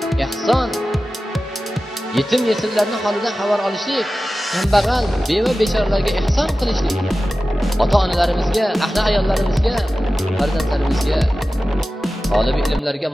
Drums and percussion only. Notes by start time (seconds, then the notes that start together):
0.02 closed hi-hat
0.12 kick
0.32 closed hi-hat
0.53 kick
0.73 closed hi-hat
0.94 kick
1.15 closed hi-hat
1.35 kick
1.56 closed hi-hat
1.66 closed hi-hat
1.76 kick
1.97 closed hi-hat
2.17 kick
2.38 closed hi-hat
2.58 kick
2.79 closed hi-hat
4.64 kick, crash
4.84 kick, cross-stick, closed hi-hat
4.95 closed hi-hat
5.26 closed hi-hat
5.46 snare
5.67 closed hi-hat
5.77 cross-stick
6.08 cross-stick, closed hi-hat
6.28 kick
6.49 kick, cross-stick, closed hi-hat
6.59 closed hi-hat
6.90 closed hi-hat
7.11 snare
7.31 cross-stick, closed hi-hat
7.62 snare
7.72 closed hi-hat
7.93 kick
8.13 kick, cross-stick, closed hi-hat
8.24 closed hi-hat
8.54 closed hi-hat
8.75 snare
8.95 closed hi-hat
9.06 cross-stick
9.37 cross-stick, closed hi-hat
9.57 kick
9.78 kick, cross-stick, closed hi-hat
9.88 closed hi-hat
10.19 closed hi-hat
10.39 snare
10.60 cross-stick, closed hi-hat
10.91 snare
11.01 closed hi-hat
11.21 kick
11.42 kick, cross-stick, closed hi-hat
11.53 closed hi-hat
11.83 closed hi-hat
12.04 snare
12.24 closed hi-hat
12.35 cross-stick
12.65 cross-stick, closed hi-hat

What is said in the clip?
ehson. Yetim yesillarni holidan xabar olishlik kambag'al beva bechoralarga ehson qilishlik. Ota onalarimizga ahli ayollarimizga farzandlarimizga tolibi ilmlarga